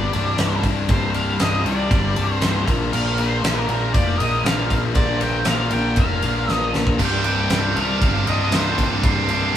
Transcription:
Already playing: G1 C3 G3 D4 D5
0.13 C1 C3 G3 D4, ride
0.38 C1 C2 G2 C3 G3 D4, snare, ride
0.63 C1, kick, ride
0.89 C1 C2 G2 C3 G3 D4 C5, kick, ride
1.14 C3 G3 D4 F5, ride
1.39 C1 G2 C3 G3 D4 D#5, snare, ride
1.65 C2 C3 G3 D4 D5, ride
1.91 G1, kick, ride
2.16 C1 C3 G3 D4, ride
2.35 C5
2.41 C1 C2 G2 C3 G3 D4, snare, ride
2.66 A#1 A#2 F3 A#3 D4 F4 A#4, kick, ride
2.92 A#1 A#2 F3 A#3 D4 F4 A#4 F5, crash
3.18 A#3 D4 F4 A#4 C5, ride
3.41 A#1 A#3 D4 F4 A#4, snare, ride
3.67 A#1 A#3 D4 F4 A#4, ride
3.93 F1 D5, kick, ride
4.17 A#1 A#3 D4 F4 A#4 D#5, ride
4.44 A#1 A#2 F3 A#3 D4 F4 A#4 F5, snare, ride
4.70 A#1, kick, ride
4.94 A#1 A#2 F3 A#3 D4 F4 A#4 D5, kick, ride
5.20 A#3 D4 F4 A#4 G5, ride
5.45 A#1 A#3 D4 F4 A#4 F5, snare, ride
5.71 A#1 A#3 D4 F4 A#4 G5, ride
5.96 F1 F5, kick, ride
6.22 A#1 A#3 D4 F4 A#4, ride
6.48 A#1 A#2 F3 A#3 D4 F4 A#4 D#5, snare
6.74 A#1, snare
6.87 kick
6.99 C1 C2 G2 C3 G3 D4, kick, crash
7.05 G5
7.24 C3 G3 D4, ride
7.40 G5
7.50 C1 G2 C3 G3 D4, snare, ride
7.75 C2 C3 G3 D4 F5, ride
8.01 G1, kick, ride
8.27 C1 C3 G3 D4 D#5, ride
8.52 C1 C2 G2 C3 G3 D4 C5, snare, ride
8.78 C1 C3 G3 D4, kick, ride
9.03 C1 C2 G2 C3 G3 D4 C6, kick, ride
9.29 C3 G3 D4, ride
9.42 C6

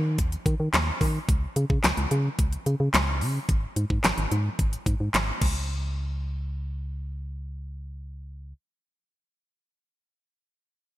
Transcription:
Already playing: D#3
0.18 D#2, kick, closed hi-hat
0.32 closed hi-hat
0.46 D#3, kick, closed hi-hat
0.60 D#3
0.74 D#2, snare, clap, closed hi-hat
1.01 D#3, kick, open hi-hat
1.29 C#2, kick, closed hi-hat
1.56 C#3, closed hi-hat
1.70 C#3, kick
1.84 C#2, snare, clap, closed hi-hat
1.97 C#2, closed hi-hat
2.11 C#3, closed hi-hat
2.39 C#2, kick, closed hi-hat
2.53 closed hi-hat
2.66 C#3, closed hi-hat
2.80 C#3
2.94 C#2, snare, clap, closed hi-hat
3.21 C#3, open hi-hat
3.49 G#1, kick, closed hi-hat
3.76 G#2, closed hi-hat
3.90 G#2, kick
4.04 G#1, snare, clap, closed hi-hat
4.18 G#1, closed hi-hat
4.31 G#2, closed hi-hat
4.59 G#1, kick, closed hi-hat
4.73 closed hi-hat
4.86 G#2, kick, closed hi-hat
5.00 G#2
5.14 G#1, snare, clap, closed hi-hat
5.41 C#2, kick, crash

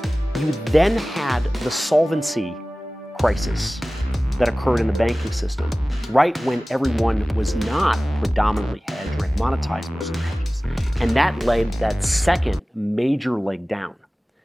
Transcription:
Already playing: G3 E4 D5
0.04 kick, snare, closed hi-hat
0.13 closed hi-hat
0.35 D4 E4 G4 B4, snare
0.53 closed hi-hat
0.67 D4, kick, snare, closed hi-hat
0.85 snare
0.98 snare
1.16 snare, closed hi-hat
1.30 kick, snare, closed hi-hat
1.55 snare
1.61 snare
3.19 D2, kick, closed hi-hat, crash, impact
3.28 closed hi-hat
3.37 A1
3.51 cross-stick
3.60 closed hi-hat
3.82 snare, closed hi-hat
3.85 closed hi-hat
3.88 closed hi-hat
3.91 closed hi-hat
3.93 closed hi-hat
3.97 C2, closed hi-hat
4.14 kick, open hi-hat
4.32 closed hi-hat
4.46 closed hi-hat
4.64 D2
4.77 closed hi-hat
4.95 E4 F4 A4 C5, cross-stick, closed hi-hat
4.97 cross-stick
4.99 cross-stick
5.01 cross-stick
5.03 cross-stick
5.05 cross-stick
5.07 cross-stick, snare, closed hi-hat
5.27 kick, closed hi-hat
5.58 D2, cross-stick
5.72 D2, kick, closed hi-hat
5.90 snare
6.04 cross-stick, closed hi-hat
6.35 snare, closed hi-hat
6.67 open hi-hat
6.85 D2, closed hi-hat
6.98 kick, closed hi-hat
7.16 D2
7.30 kick
7.48 E4 F4 A4 C5, closed hi-hat
7.61 snare, closed hi-hat
7.80 D2, closed hi-hat
7.93 open hi-hat
8.25 E1, kick, closed hi-hat
8.43 B1
8.57 cross-stick, closed hi-hat
8.88 snare, closed hi-hat
9.06 D2
9.20 kick, open hi-hat
9.38 closed hi-hat
9.69 E2
9.83 closed hi-hat
10.01 D4 E4 G4 B4, cross-stick, closed hi-hat
10.14 snare, closed hi-hat
10.32 kick
10.46 open hi-hat
10.64 E1, cross-stick
10.71 cross-stick
10.77 E1, kick, cross-stick, closed hi-hat
10.81 closed hi-hat
10.84 cross-stick, closed hi-hat
10.86 closed hi-hat
10.88 closed hi-hat
10.93 D2, snare, closed hi-hat
11.09 cross-stick, closed hi-hat
11.41 E1, snare, closed hi-hat
11.72 A1, open hi-hat
11.90 G1, closed hi-hat
12.04 kick, closed hi-hat
12.22 D2
12.35 kick, closed hi-hat
12.53 closed hi-hat

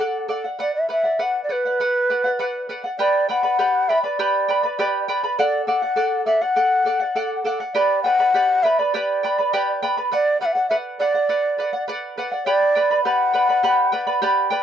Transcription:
Already playing: F#5
0.00 A4 D5 F#5
0.28 A4 D5 F#5
0.44 D5 F#5
0.59 B4 D5 F#5
0.75 E5
0.89 B4 D5 E5 F#5
1.03 D5 F#5
1.19 B4 D5 F#5
1.44 D5
1.49 B4 D5 F#5
1.65 D5 F#5
1.80 B4 D5 F#5
2.10 B4 D5 F#5
2.24 D5 F#5
2.39 B4 D5 F#5
2.69 B4 D5 F#5
2.84 D5 F#5
2.99 G4 B4 D5 G5 B5
3.29 B4 D5 F#5 G5 B5
3.43 B4 D5 B5
3.59 G4 B4 D5 B5
3.89 B4 D5 E5 G5 B5
4.03 B4 D5 B5
4.19 G4 B4 D5 G5 B5
4.48 B4 D5 G5 B5
4.63 B4 D5 B5
4.79 G4 B4 D5 G5 B5
5.08 B4 D5 G5 B5
5.24 B4 D5 B5
5.38 A4 D5 F#5
5.65 A4 D5 F#5
5.82 D5 F#5
5.96 A4 D5 F#5
6.26 A4 D5 E5 F#5
6.41 D5 F#5
6.56 A4 D5 F#5
6.85 A4 D5 F#5
7.00 D5 F#5
7.15 A4 D5 F#5
7.44 A4 D5 F#5
7.60 D5 F#5
7.74 G4 B4 D5 G5 B5
8.03 B4 D5 F#5 G5 B5
8.19 B4 D5 B5
8.34 G4 B4 D5 B5
8.63 B4 D5 E5 G5 B5
8.79 B4 D5 B5
8.94 G4 B4 D5 G5 B5
9.23 B4 D5 G5 B5
9.38 B4 D5 B5
9.53 G4 B4 D5 G5 B5
9.82 B4 D5 G5 B5
9.97 B4 D5 B5
10.12 B4 D5 F#5
10.41 B4 D5 F#5
10.45 E5
10.52 D5 F#5
10.69 B4 D5 E5 F#5
10.99 B4 D5 F#5
11.14 D5 F#5
11.29 B4 D5 F#5
11.58 B4 D5 F#5
11.73 D5 F#5
11.88 B4 D5 F#5
12.17 B4 D5 F#5
12.32 D5 F#5
12.45 G4 B4 D5 G5 B5
12.75 B4 D5 G5 B5
12.91 B4 D5 B5
13.04 G4 B4 D5 F#5 B5
13.34 B4 D5 G5 B5
13.49 B4 D5 B5
13.63 G4 B4 D5 B5
13.92 B4 D5 G5 B5
14.07 B4 D5 B5
14.22 G4 B4 D5 B5
14.50 B4 D5 G5 B5

